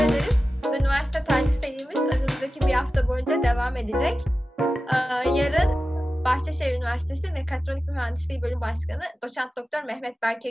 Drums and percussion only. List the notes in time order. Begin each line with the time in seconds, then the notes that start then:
0.09 snare
0.20 snare
0.31 kick, closed hi-hat
0.64 closed hi-hat
0.80 kick
0.97 closed hi-hat
1.13 closed hi-hat
1.30 snare, closed hi-hat
1.46 kick
1.63 closed hi-hat
1.79 closed hi-hat
1.96 closed hi-hat
2.12 kick, cross-stick
2.28 snare, closed hi-hat
2.61 kick, closed hi-hat
2.94 kick
3.44 kick
4.26 kick
4.59 snare
4.76 cross-stick
4.92 snare
5.42 snare
5.58 kick, floor tom, crash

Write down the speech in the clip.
ederiz. Üniversite tercih serimiz önümüzdeki bir hafta boyunca devam edecek. Ee, yarın Bahçeşehir Üniversitesi Mekatronik Mühendisliği Bölüm Başkanı Doçent Doktor Mehmet Berke